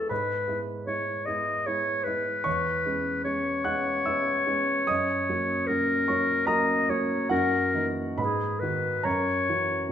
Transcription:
Already playing: grand piano G#3 B3 E4 C#5 E5 C#6 E6
0.09 grand piano G#2 B4 B5, clarinet B4
0.48 grand piano G#3 B3 E4
0.87 grand piano G#3 B3 E4, clarinet C#5
1.26 grand piano G#3 B3 E4, clarinet D#5
1.66 grand piano G#3 B3 E4, clarinet C#5
2.04 grand piano G#3 B3 E4, clarinet B4
2.44 grand piano E2 C#5 C#6
2.86 grand piano G#3 B3 C#4
3.24 grand piano G#3 B3 C#4, clarinet C#5
3.64 grand piano G#3 B3 C#4 F#5 F#6
4.06 grand piano G#3 B3 C#4 E5 E6
4.47 grand piano G#3 B3 C#4
4.87 grand piano F#2 D#5 D#6
5.29 grand piano F#3 A#3 C#4
5.67 grand piano F#3 A#3 C#4, clarinet A#4
6.08 grand piano F#3 A#3 C#4 C#5 C#6
6.47 grand piano F#3 A#3 C#4 A#4 A#5, clarinet D#5
6.89 grand piano F#3 A#3 C#4, clarinet C#5
7.29 grand piano F#2 F#4 F#5, clarinet A#4
7.74 grand piano E3 A#3 D#4
8.18 grand piano G#2 B4 B5, clarinet G#4
8.60 grand piano D#3 B3 F#4, clarinet B4
9.03 grand piano F#2 A#4 A#5, clarinet C#5
9.49 grand piano E3 C#4 F#4
9.89 grand piano B2

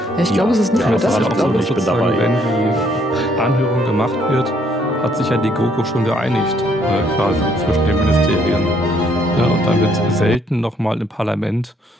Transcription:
Already playing: harp D4
0.06 bassoon G2, harp G2, clarinet A#3, french horn section A#3 D4, cor anglais G4, flute section A#4
0.25 harp A#4
0.38 harp D4, cor anglais A#4, flute section D5
0.58 harp A#4
0.73 harp D4, cor anglais A4, flute section C5
0.82 cor anglais G4
0.92 harp A#3
1.07 bassoon A#2, harp A#2, french horn section A#3 D4, clarinet D4, cor anglais F4
1.15 cor anglais D4
1.26 harp A#4
1.43 harp D4, cor anglais G4, flute section A#4
1.60 harp A#4
1.76 harp D4, flute section D5
1.95 harp A#3
2.10 bassoon C3, harp C3, french horn section A#3 D#4, clarinet D#4, cor anglais G4, flute section D#5
2.28 harp G4
2.43 harp D#4, cor anglais A#4, flute section F5
2.60 harp G4
2.77 harp D#4, cor anglais A4, flute section D#5
2.85 cor anglais G4
2.94 harp A#3
3.10 bassoon G2, harp G2, french horn section A#3 D4, clarinet D4, cor anglais A#4, flute section D5
3.28 harp G4
3.44 harp D4, flute section A#4, cor anglais D5
3.61 harp G4
3.77 harp D4, cor anglais C5
3.86 cor anglais A#4
3.95 harp A#3
4.11 harp C3, bassoon C3, french horn section A#3 D#4, clarinet D#4, cor anglais C5, flute section G5
4.20 cor anglais A4
4.29 harp G4
4.45 harp D#4, cor anglais G4, flute section D#5
4.64 harp G4
4.80 harp D3, bassoon D3, clarinet C4, french horn section C4 D#4, cor anglais F#4
4.90 cor anglais A4
5.00 harp D#4 F#4
5.18 harp G2, bassoon G3, clarinet A#3, french horn section A#3 D4, cor anglais A4, flute section D5
5.37 harp G4
5.56 harp D4, cor anglais G4
5.75 harp G4
5.93 harp D4, violin section A#5
6.12 harp A#3
6.28 double bass section G1, cello section G2, harp C3, french horn section G3, viola section G3, bassoon G3, violin section G4 G5, clarinet G4, cor anglais G5
6.47 harp C4
6.62 double bass section G1, cello section G2, french horn section G3, bassoon G3, viola section G3, harp D#4, clarinet G4, violin section G4 G5, cor anglais G5
6.80 double bass section F1, cello section F2, french horn section F3, bassoon F3, viola section F3, clarinet F4, violin section F4 F5, harp G4, cor anglais F5
6.97 cello section D#2, double bass section D#2, bassoon D#3, viola section D#3, french horn section D#3, clarinet D#4, violin section D#4 D#5, harp D#4, cor anglais D#5
7.05 double bass section G1, cello section G2, bassoon G3, viola section G3, french horn section G3, clarinet G4, violin section G4 G5, cor anglais G5
7.14 harp G3
7.22 cello section F2, bassoon F3, french horn section F3, viola section F3, clarinet F4, violin section F4 F5, cor anglais F5
7.30 cello section D#2, double bass section D#2, french horn section D#3, bassoon D#3, harp D#3, viola section D#3, clarinet D#4, violin section D#4 D#5, cor anglais D#5
7.38 double bass section G1, cello section G2, viola section G3, french horn section G3, bassoon G3, clarinet G4, violin section G4 G5, cor anglais G5
7.48 harp G3
7.55 cello section F2, viola section F3, french horn section F3, bassoon F3, clarinet F4, violin section F4 F5, cor anglais F5
7.62 viola section D#3, clarinet D#4, violin section D#5
7.66 double bass section D#2, cello section D#2, bassoon D#3, french horn section D#3, violin section D#4, harp G4, cor anglais D#5
7.83 harp C4
7.96 double bass section D#2, cello section D#3, viola section D#4, bassoon D#4, clarinet D#5, cor anglais D#5, violin section D#5 D#6
8.00 french horn section D#4, harp C5
8.17 harp G4
8.31 double bass section F1, cello section F2, harp F3, bassoon G#3, french horn section C4 G#4, viola section C4 F4, clarinet F4, violin section G#4 C5 C6, cor anglais C5
8.49 harp G#3, bassoon G#3, clarinet F4, cor anglais C5
8.64 bassoon G#3, clarinet F4, harp F4, cor anglais C5, violin section C6
8.82 bassoon G#3, clarinet F4, harp G#4, cor anglais C5, violin section A#5
8.98 bassoon G#3, clarinet F4, harp C5, cor anglais C5, violin section G#5
9.08 violin section C6
9.15 bassoon G#3, clarinet F4, harp F4, cor anglais C5
9.25 violin section A#5
9.31 double bass section G#1, harp G#2, cello section G#2, bassoon G#3, french horn section F4, violin section F4 G#5, clarinet F4, cor anglais C5
9.42 violin section C6
9.48 harp F3, bassoon G#3, clarinet F4, cor anglais C5
9.57 violin section A#5
9.65 bassoon G#3, harp C4, clarinet F4, cor anglais C5, violin section G#5
9.81 bassoon G#3, clarinet F4, harp F4, cor anglais C5
9.99 bassoon G#3, clarinet F4, harp G#4, cor anglais C5
10.15 bassoon G#3, harp C4, clarinet F4, cor anglais C5
10.31 double bass section F#1, viola section A3 D4, violin section F#4 A5, clarinet A4

